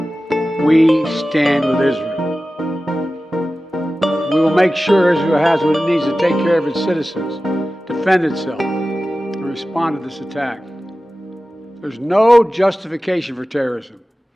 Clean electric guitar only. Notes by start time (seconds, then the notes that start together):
0.32 A4
0.89 C5
1.05 D5
1.46 D5
1.63 D#5
4.03 D5
4.32 D#5
4.89 A#4
5.46 A#4
5.74 D5
6.20 C5
6.61 A#4
8.60 G4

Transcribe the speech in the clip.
We stand with Israel. And we will make sure Israel has what it needs to take care of its citizens, defend itself, and respond to this attack. There's no justification for terrorism.